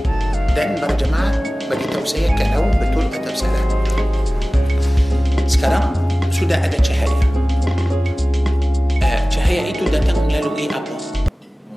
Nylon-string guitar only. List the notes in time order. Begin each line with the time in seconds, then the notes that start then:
Already playing: C4 F4 G#4
0.05 F#3
0.33 D#4
0.61 C#4
1.18 C#4
1.45 D#4
1.74 C#4 D#4 A4
2.30 G#2
2.58 D#4
2.86 C4
3.42 F#3
3.70 D#4
3.98 C4 D#4 G#4
4.54 C#3
5.10 C4 F4 G#4
5.39 C4
5.67 C4 F4 G#4
5.95 D#4
6.11 F4
6.79 C#3
7.34 C4 F4 G#4
7.62 C4
7.91 C4 F4 G#4
8.18 F4
9.02 F#3
9.58 C#4 D#4 A4
9.87 C#4
10.15 C#4 D#4 A4
10.43 D#4